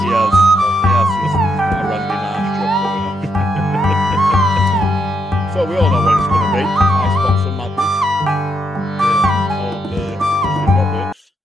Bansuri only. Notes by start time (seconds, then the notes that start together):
0.08 C#6 D6
0.31 D#6
0.57 D6
0.83 D6
0.87 C#6
1.09 B5
1.34 G#5
1.59 G5
1.86 F#5
2.10 G#5
2.35 G#5
2.62 B5
3.34 G#5
3.82 B5
4.18 C#6
4.32 B5
4.81 G#5
5.82 B5
5.92 D6
6.06 D#6
6.17 D6
6.30 C#6
6.41 B5
6.54 G#5
6.65 B5
6.77 D#6
6.89 C#6
7.03 B5
7.16 D6
7.78 D6
8.02 B5
8.28 G#5
8.99 D6
9.25 C#6
9.29 B5
9.50 G#5
10.20 D6
10.43 B5
10.67 G#5